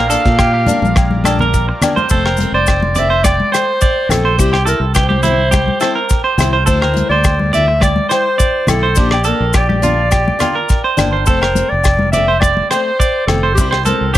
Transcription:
Already playing: A#1 F4 A#4 D5 F5
0.10 A#3 D4 A4, closed hi-hat, maracas
0.25 A#2, kick, maracas
0.39 G4, kick, cross-stick, low agogo, maracas
0.54 G4
0.67 A#3 D4, closed hi-hat, high conga, low conga, maracas
0.82 A#1, high conga, maracas
0.96 muted clean electric guitar stroke, kick, cross-stick, low agogo, maracas
1.11 high conga
1.24 A#3 D4 A4, cross-stick, closed hi-hat, high conga, low agogo, maracas
1.39 A#4, low conga, maracas
1.54 kick, maracas
1.69 muted clean electric guitar stroke
1.82 A#3 D4, cross-stick, closed hi-hat, low conga, low agogo, maracas
1.96 C5, high conga, maracas
2.09 F1 F3 A3 A4 C5, kick, maracas
2.14 C4
2.26 A#4, cross-stick, low agogo
2.37 C4, closed hi-hat, high conga, maracas
2.43 A3
2.52 F1 C5 D5
2.67 kick, cross-stick, low agogo, maracas
2.83 high conga
2.95 C4 D5, closed hi-hat, low conga, maracas
2.99 A3 E5
3.10 C5
3.24 D5, kick, cross-stick, high conga, low agogo, maracas
3.40 high conga
3.52 C5, muted steel-string acoustic guitar stroke, cross-stick, closed hi-hat, low agogo, maracas
3.58 A3
3.81 D5, kick, maracas
4.09 A#1 C4 A4, cross-stick, closed hi-hat, low conga, low agogo, maracas
4.14 A3
4.25 C5
4.38 C2 G3 C4 E4 G4, kick, maracas
4.53 G4, cross-stick, low agogo
4.66 E4 A4 A#4, closed hi-hat, maracas
4.70 muted steel-string acoustic guitar stroke
4.80 C2
4.95 G4 C5, kick, cross-stick, low agogo, maracas
5.09 G4, high conga
5.23 E4, closed hi-hat, low conga, maracas
5.27 C4
5.51 G4, kick, cross-stick, high conga, low agogo, maracas
5.68 high conga
5.80 C4 E4 A4, cross-stick, closed hi-hat, low agogo, maracas
5.95 A#4
6.09 kick, maracas
6.24 C5
6.38 C2 C4 E4, cross-stick, closed hi-hat, low conga, low agogo, maracas
6.53 C5
6.66 D2 F3 A3 E4 A4 C5, kick, maracas
6.82 A#4, cross-stick, low agogo
6.94 A3 E4, closed hi-hat, high conga
7.09 D2 C5 D5
7.24 kick, cross-stick, low agogo, maracas
7.39 high conga
7.53 E4 D5 E5, closed hi-hat, low conga, maracas
7.57 A3
7.68 muted clean electric guitar stroke
7.81 D5, kick, cross-stick, high conga, low agogo, maracas
7.96 high conga
8.09 E4 C5, cross-stick, closed hi-hat, low agogo, maracas
8.38 D5, kick, maracas
8.67 B1 A3 E4 A4, cross-stick, closed hi-hat, low conga, low agogo, maracas
8.83 C5
8.95 A#1 F3 A#3 D4 G4, kick, maracas
9.11 D5, cross-stick, low agogo
9.24 A#3 D4 A4 A#4, closed hi-hat, maracas
9.40 A#1
9.53 G4 D5, kick, cross-stick, low agogo, maracas
9.69 G4, high conga
9.82 A#3 D4 F4, closed hi-hat, low conga, maracas
10.11 G4, kick, cross-stick, low agogo, maracas
10.28 high conga
10.39 A#3 D4 F4, cross-stick, closed hi-hat, low conga, low agogo, maracas
10.55 A#4
10.69 kick, maracas
10.84 C5
10.97 G1 A#3 D4, cross-stick, closed hi-hat, low conga, low agogo, maracas
11.13 C5
11.26 F1 F3 A3 C4 A4 C5, kick, maracas
11.42 A#4, cross-stick, low agogo
11.55 A3 C4, closed hi-hat, high conga, maracas
11.69 F1 D5
11.84 kick, cross-stick, low agogo, maracas
11.99 high conga
12.12 C4 D5 E5, closed hi-hat, low conga, maracas
12.17 A3
12.28 C5
12.40 D5, kick, cross-stick, high conga, low agogo, maracas
12.57 high conga
12.70 A3 C4 C5, cross-stick, closed hi-hat, low agogo, maracas
13.00 D5, kick, maracas
13.27 F1 C4 A4, cross-stick, closed hi-hat, low conga, low agogo
13.31 A3
13.43 C5
13.55 C2 G3 C4 G4, kick, maracas
13.60 E4
13.71 C5, cross-stick, low agogo
13.85 C4 A4 A#4, muted steel-string acoustic guitar stroke, closed hi-hat, high conga, maracas
14.01 C2
14.14 G4, maracas

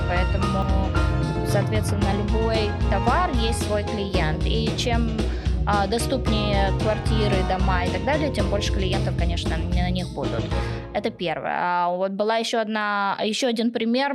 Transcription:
Already playing: F1 D#3 A#3 D#4 F4 A#4 C5 D#5 A#5 F6
0.16 F6, kick, ride, tambourine
0.30 F1
0.41 C2 D#6, snare, ride, tambourine
0.69 F2 D#4 F4 A#4 C5 D#5, kick, ride, tambourine
0.83 snare
0.94 F1 F3 A3 D#4 F4 A4 C5 D#5 A5 F6, kick, snare, tambourine
1.08 C2
1.22 high tom, tambourine
1.35 A#1 D#4 F4 A4 C5 F5
1.48 A1 F3 A3 D#4 A4, mid tom, tambourine
1.62 mid tom
1.75 A1, floor tom, tambourine
1.89 floor tom
2.00 A#1 A#2 C#3 F3 G#3 A#3 C#4 F4 G#4 A#4 C#5, kick, snare, closed hi-hat, tambourine
2.27 F3 A#3 C#4 A#4 A#5, kick, closed hi-hat, tambourine
2.41 A#1, closed hi-hat
2.54 F2 C#3 F3 A#3 F4 G#4 G#5, snare, closed hi-hat, tambourine
2.81 A#2 F3 G#3 C#4 G#4 A#4 A#5, kick, closed hi-hat, tambourine
3.07 kick, snare, closed hi-hat, tambourine
3.33 A#2 C#3 F3 A#3 F4 G#4 G#5, kick, closed hi-hat, tambourine
3.48 F2
3.61 snare, closed hi-hat, tambourine
3.87 D#2 F4 G#4 A#4 C5, closed hi-hat, tambourine
4.13 D#2 D#3 C#4 D#4 F#4 A#4 C#5, kick, snare, closed hi-hat, tambourine
4.41 kick, closed hi-hat, tambourine
4.54 D#2, closed hi-hat
4.67 A#1, snare, closed hi-hat, tambourine
4.93 D#3, kick, closed hi-hat, tambourine
5.07 snare
5.18 kick, snare, closed hi-hat, tambourine
5.45 F#2, kick, closed hi-hat, tambourine
5.60 D#2
5.73 snare, closed hi-hat, tambourine
6.00 C#2 D#4 F#4 A#4 D#5, closed hi-hat, tambourine
6.12 B1
6.26 C2 C3 G#3 C4 D#4 F4 F#4 G#4 A#4 C5, kick, snare, closed hi-hat, tambourine
6.53 F#3 A#3 D#4 A#4 A#5, kick, closed hi-hat, tambourine
6.66 C2, closed hi-hat
6.79 F#1 D#3 F#3 C4 F#4 G#4 G#5, snare, closed hi-hat, tambourine
7.06 C3 D#3 A#3 D#4 F#4 F#5, kick, closed hi-hat, tambourine
7.20 snare
7.32 kick, snare, closed hi-hat, tambourine
7.59 C3 F3 C#4 F4 A#4 A#5, kick, closed hi-hat, tambourine
7.73 F2
7.86 snare, closed hi-hat, tambourine
8.12 D#2 D#4 F#4 A#4 C5, closed hi-hat, tambourine
8.26 E1
8.39 F1 F3 D#4 F4 F#4 A4 C5, kick, snare, closed hi-hat, tambourine
8.47 A4
8.66 kick, closed hi-hat, tambourine
8.79 F1, closed hi-hat
8.92 C2, snare, closed hi-hat, tambourine
9.18 F2, kick, closed hi-hat, tambourine
9.45 F2, kick, snare, closed hi-hat, tambourine
9.72 C2, kick, closed hi-hat, tambourine
9.99 tambourine
10.24 A#1 D#4 F4 A4 D#5, snare, tambourine
10.37 A1, snare
10.51 A#1 F3 G#3 C#4 F4 G#4 A#4 C#5 G#5, kick, crash, tambourine

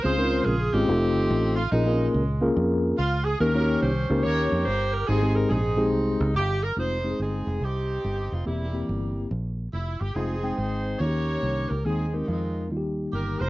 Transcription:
0.02 C#2 C#3 G#3 C4 C#4 F4 G#4 C5
0.17 G#3 C4 C#4 D#4 A#4
0.23 F4
0.44 A#1 G#4
0.73 G#1 G#3 C4 C#4 D#4 F4 G4 G#4
0.88 F1 A3 C4 D#4 F4 A4
1.16 G1
1.30 A1
1.56 F4
1.72 A#1 A#2 G#3 A#3 C#4 D#4 F4 G#4 A#4
1.86 A#3 C4 F4 G#4 A#4
1.91 C#4
2.14 C#2
2.41 A#3 C#4 F4 G#4 A#4
2.57 F2
2.98 C#2 F4
3.24 G#4
3.40 D#2 D#3 A#3 C#4 D#4 G4 A#4
3.54 A#3 C#4 D#4 F#4 C#5
3.60 G4
3.81 C2 G4 C5
4.10 C#2 A#3 C#4 D#4 G4 A#4
4.23 D#2 G4 A#4 C#5
4.52 F2
4.65 G1 C5
4.91 A#4
5.07 G#1 G#2 G#3 C4 D#4 G4 G#4
5.22 G#3 C4 D#4 G4 G#4
5.35 A#4
5.50 A#1 C4 D#4 G#4
5.77 G#3 C4 D#4 G4 G#4
5.93 C2
6.21 C#2
6.35 G1 G4
6.63 A#4
6.77 F1 G#3 C4 D#4 F4 G#4 C5
7.04 G#3 C4 D#4 G4
7.10 G#4
7.20 G1 C4 D#4 G#4
7.47 F1
7.61 C2 C4 D#4 G4
8.04 G1
8.32 F1 F4
8.45 E1 E3 G3 A#3 C4 E4 G4
8.73 A#3 C4 E4 G4
8.89 G1
9.31 A#1
9.73 F1 E4
10.01 G1 G4
10.15 F1 G#3 C4 D#4 F4 G#4
10.43 G#3 C4 D#4 G5
10.58 G#1 D#4 G#4 C5
10.99 D#2 D#3 A#3 C#4 D#4 F#4 G4 A#4 C#5
11.07 G4
11.43 C2
11.68 C#2 A#4
11.85 D#2 D#3 G#3 C4 D#4 G#4
12.13 G#3 B3 D#4 G4 A#4
12.18 C4
12.27 F2 G#3 C4 F4
12.70 D#2 D#3 G3 A#3 D#4 F4
12.77 G4
13.13 G1 G4 A#4
13.40 F1 A#4 C5

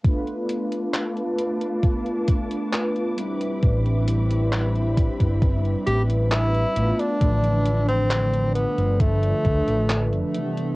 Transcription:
0.03 A3 B3 D4 F4 B4 F5 A5 D6, kick, closed hi-hat
0.27 closed hi-hat
0.49 closed hi-hat
0.72 closed hi-hat
0.94 clap, closed hi-hat
1.17 closed hi-hat
1.39 closed hi-hat
1.61 closed hi-hat
1.83 kick, closed hi-hat
2.06 closed hi-hat
2.28 kick, closed hi-hat
2.51 closed hi-hat
2.73 clap, closed hi-hat
2.96 closed hi-hat
3.16 G3 C4 D4 E4 B4 E5 B5, closed hi-hat
3.41 closed hi-hat
3.63 A1, kick, closed hi-hat
3.86 closed hi-hat
4.08 closed hi-hat
4.31 closed hi-hat
4.52 clap, closed hi-hat
4.75 closed hi-hat
4.97 kick, closed hi-hat
5.20 G1, kick, closed hi-hat
5.42 kick, closed hi-hat
5.65 closed hi-hat
5.87 A1 G4, closed hi-hat
6.10 closed hi-hat
6.31 E4, clap, closed hi-hat
6.54 closed hi-hat
6.76 A1 A3 B3 D4 F4 B4 F5 A5, closed hi-hat
6.99 D4, closed hi-hat
7.20 A1 D3 F3 A3 D4 B4, kick, closed hi-hat
7.44 closed hi-hat
7.66 closed hi-hat
7.89 C4, closed hi-hat
8.11 clap, closed hi-hat
8.34 closed hi-hat
8.55 B3, closed hi-hat
8.78 G1, closed hi-hat
9.00 A3, kick, closed hi-hat
9.23 closed hi-hat
9.45 D2, kick, closed hi-hat
9.68 A1, closed hi-hat
9.90 clap, closed hi-hat
10.13 closed hi-hat
10.34 C3 E3 G3 B3 D4, closed hi-hat
10.57 closed hi-hat

